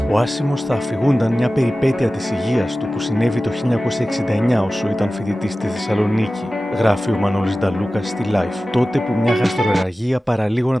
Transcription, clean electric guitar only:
Already playing: F#3 A3 C#4
0.09 D3
0.41 F#3
0.71 A3
1.01 F#3
1.31 A3
1.62 C#4
1.93 F#3
2.24 A3
2.54 D3
2.85 F#3
3.15 A3
3.46 F#3
3.77 A3
4.08 C#4
4.39 F#3
4.69 A3
5.00 G2
5.30 F#3
5.61 A3
5.76 B3
5.91 F#3
6.22 B3
6.52 D4
6.82 F#3
7.13 B3
7.44 G2
7.75 F#3
8.05 B3
8.36 F#3
8.67 B3
8.97 D4
9.28 F#3
9.59 B3

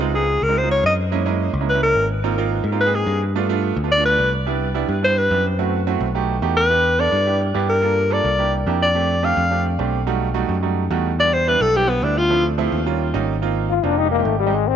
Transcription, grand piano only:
0.00 D#4 F4
0.14 G#3 C4 D#4 F4
0.49 G#3 C4 D#4 F4
0.63 G#3 C4 D#4 F4
1.12 G#3 A#3 C#4 E4
1.26 G#3 A#3 C#4 E4
1.61 G#3 A#3 C#4 E4
1.74 G#3 A#3 C#4 E4
2.24 A#3 C4 D#4 F4
2.38 A#3 C4 D#4 F4
2.72 A#3 C4 D#4 F4
2.86 A#3 C4 D#4 G#4
3.35 A3 B3 D4 F4
3.49 A3 B3 D4 F4
3.83 A3 B3 D4 F4
3.98 A3 B3 D4 F4
4.46 G3 B3 D4 E4
4.74 G3 B3 D4 E4
5.03 G3 B3 D4 E4
5.31 G3 B3 D4 E4
5.59 A3 C4 E4 F#4
5.87 A3 C4 E4 F#4
6.15 A3 D#4 F#4 G4
6.42 A3 D#4 F#4 G4
6.70 B3 D4 E4 G4
6.99 B3 D4 E4 A4
7.26 B3 D4 E4 G4
7.54 B3 D4 E4 G4
7.82 A#3 D4 F4 A4
8.10 A#3 D4 F4 A4
8.38 A#3 D4 E4 G4
8.67 A#3 D4 E4 G4
8.95 A3 C4 D4 G4
9.23 A3 C4 D4 G4
9.51 A3 C4 D4 G4
9.79 A3 C4 D4 G4
10.07 G3 A3 D#4 F#4
10.34 G3 A3 D#4 F#4
10.63 G3 A3 D#4 F#4
10.91 G3 A3 D#4 F#4
11.19 G3 B3 D4 E4
11.47 G3 B3 D4 E4
11.75 G3 B3 D4 E4
12.03 G3 B3 D4 E4
12.30 F3 A3 C4 E4
12.58 F3 A3 C4 E4
12.86 G3 A#3 C#4 F4
13.14 G3 A#3 C#4 D#4
13.42 A#3 C4 D#4 F4
13.83 A#3 C4 D#4 F4
13.91 A#3 C4 D#4 F4
13.98 G#3 C4 D#4 G4
14.05 G#3 C4 D#4 G4
14.18 G#3 C4 D#4 G4
14.46 G#3 C4 D#4 G4

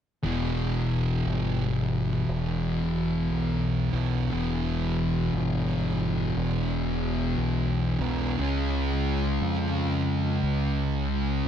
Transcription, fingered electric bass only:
0.24 E1
1.27 G1
2.29 E1
3.30 B1
3.93 B1
4.33 E1
5.34 G1
6.36 E1
7.37 B1
8.00 B1
8.39 C#2
9.41 F2
10.43 C#2

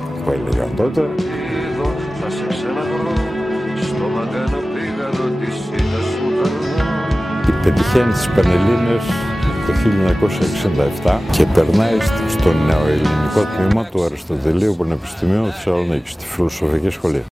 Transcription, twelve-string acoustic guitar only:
Already playing: E3 B3 D4 G#4
0.20 D4
0.53 F#3
0.86 F#4
1.19 C#5
1.52 E4
1.69 F#4
1.85 E4
2.18 F#4
2.50 E4
2.84 F#4
3.16 F#3
3.50 F#4
3.82 C#5
4.15 F#4
4.48 E4
4.81 F#4
5.14 E4
5.46 F#4
5.79 F#2
6.12 A3
6.45 B3
6.62 C#4
6.79 E3
7.11 A3
7.45 E3
7.78 A3
8.11 C#4
8.44 F#2
8.77 A3
9.10 C#4
9.43 E3
9.76 A3
10.09 E3
10.42 A3
10.74 C#4
11.08 A2
11.41 C#4
11.74 E4
12.07 G#3
12.40 C#4
12.72 G#3
13.05 C#4
13.38 E4

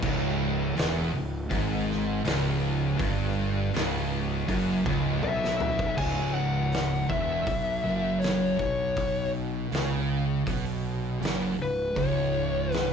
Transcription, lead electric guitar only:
5.24 E5
5.98 G#5
6.34 F#5
7.09 E5
8.20 C#5
8.59 C#5
11.62 B4
11.99 C#5
12.73 B4

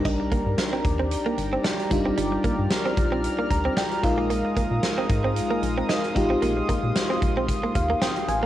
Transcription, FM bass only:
Already playing: G1
0.46 G2
0.85 D#2
1.38 G1
1.91 F#1
2.18 G1
2.59 G2
2.97 A#1
3.50 D2
4.04 A#1
4.71 A#2
5.10 G#2
5.63 A#1
6.16 A1
6.42 A#1
6.83 A#2
7.22 A#1
7.75 D#2
8.28 A1

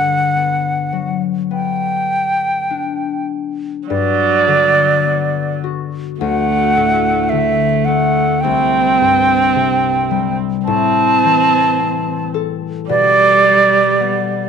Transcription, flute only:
Already playing: F#5
1.52 G5
3.88 D5
6.21 F#5
7.29 E5
7.85 F#5
8.41 G5
10.65 A5
12.89 D5

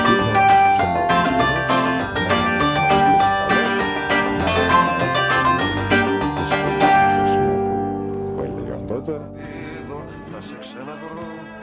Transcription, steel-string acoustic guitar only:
Already playing: G2 G3 A#3 D4 G4
0.18 A2
0.48 G2
0.78 F2
1.09 F3 A3 C4 F4
1.24 C4 F4
1.39 C3
1.68 F3 A3 C4 F4
1.99 G2
2.29 G3 A#3 D4 G4
2.60 D3
2.89 G3 A#3 D4 G4
3.05 D4 G4
3.19 G2
3.49 G3 A#3 D4 G4
3.80 D3
4.09 G3 A#3 D4 G4
4.39 F2
4.69 F3 A3 C4 F4
4.86 C4 F4
5.00 C3
5.30 F2
5.60 G2
5.90 G3 A#3 D4 G4
6.06 D4 G4
6.21 D3
6.50 G3 A#3 D4 G4
6.80 G2 D3 G3 A#3 D4 G4

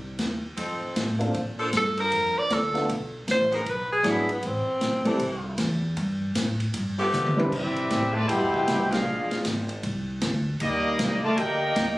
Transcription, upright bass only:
Already playing: C2
0.19 D#2
0.57 F2
0.81 muted upright bass stroke
0.96 A2
1.34 A#2
1.73 G2
2.12 F2
2.36 muted upright bass stroke
2.51 D2
2.89 B1
3.28 A1
3.66 B1
4.04 G#1
4.43 A1
4.66 muted upright bass stroke
4.81 A#1
5.05 muted upright bass stroke
5.19 C2
5.58 E2
5.97 G2
6.35 A2
6.74 G2
7.13 D3
7.52 C3
7.91 A2
8.29 G2
8.41 E2
8.54 C2
8.68 C2
9.05 A#1
9.29 muted upright bass stroke
9.45 G#1
9.83 C2
10.22 D2
10.61 D#2
10.99 C2
11.23 muted upright bass stroke
11.38 D2
11.76 D#2

